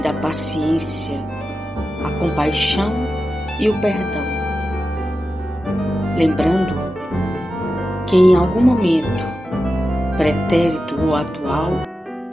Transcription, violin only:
0.00 0.32 D#5 medium
1.28 1.42 C5 medium
1.41 1.77 D5 medium
1.77 2.28 D5 medium
2.27 2.76 G5 medium
2.75 3.49 F#5 loud
3.48 3.75 A5 loud
3.73 5.18 G5 loud
8.07 8.45 C6 medium
8.43 8.67 A#5 medium
8.67 8.82 A#5 medium
8.81 9.18 A5 loud
9.17 9.40 G5 medium

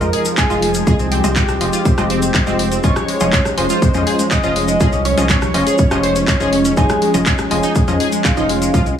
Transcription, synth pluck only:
0.01 0.07 G#3 medium
0.01 0.07 F4 medium
0.01 0.07 D#5 medium
0.50 0.84 G#3 medium
0.50 0.84 F4 medium
0.50 0.84 D#5 medium
0.87 1.21 G#3 medium
0.87 1.21 F4 medium
0.87 1.21 D#5 medium
1.24 1.58 G#3 medium
1.24 1.58 F4 medium
1.24 1.58 D#5 medium
1.61 1.70 G#3 medium
1.61 1.71 F4 medium
1.61 1.70 D#5 medium
1.98 2.04 G#3 medium
1.98 2.04 F4 medium
1.98 2.04 D#5 loud
2.47 2.81 G#3 medium
2.47 2.81 F4 medium
2.47 2.81 D#5 medium
2.84 3.18 F3 medium
2.84 3.18 C#4 medium
2.84 3.18 F4 medium
2.84 3.18 D#5 medium
3.21 3.55 F3 medium
3.21 3.55 C#4 medium
3.21 3.55 F4 medium
3.21 3.55 D#5 medium
3.58 3.67 F3 medium
3.58 3.67 C#4 medium
3.58 3.67 F4 medium
3.58 3.67 D#5 medium
3.94 4.00 F3 medium
3.94 4.00 C#4 medium
3.94 4.01 F4 medium
3.94 4.01 D#5 medium
4.44 4.78 F3 medium
4.44 4.78 C#4 medium
4.44 4.78 F4 medium
4.44 4.78 D#5 medium
4.81 5.14 F3 medium
4.81 5.14 C#4 medium
4.81 5.14 F4 medium
4.81 5.14 D#5 medium
5.17 5.51 F3 medium
5.17 5.51 C#4 medium
5.17 5.51 F4 medium
5.17 5.51 D#5 medium
5.54 5.64 F3 medium
5.54 5.64 C#4 medium
5.54 5.64 F4 medium
5.54 5.64 D#5 medium
5.91 5.97 F3 medium
5.91 5.97 C#4 medium
5.91 5.97 F4 medium
5.91 5.97 D#5 medium
6.40 6.74 F3 medium
6.40 6.74 C#4 medium
6.40 6.74 F4 medium
6.40 6.74 D#5 medium
6.77 7.11 F3 medium
6.77 7.11 C#4 medium
6.77 7.11 F4 medium
6.77 7.11 D#5 medium
7.14 7.48 F3 medium
7.14 7.48 C#4 medium
7.14 7.48 F4 medium
7.14 7.48 D#5 medium
7.51 7.61 F3 medium
7.51 7.61 C#4 medium
7.51 7.61 F4 medium
7.51 7.61 D#5 medium
7.88 7.94 F3 medium
7.88 7.94 C#4 medium
7.88 7.94 F4 medium
7.88 7.94 D#5 loud
8.37 8.71 F3 medium
8.37 8.71 C#4 medium
8.37 8.71 F4 medium
8.37 8.71 D#5 medium
8.74 8.99 F3 medium
8.74 8.99 C#4 medium
8.74 8.99 F4 medium
8.74 8.99 D#5 medium

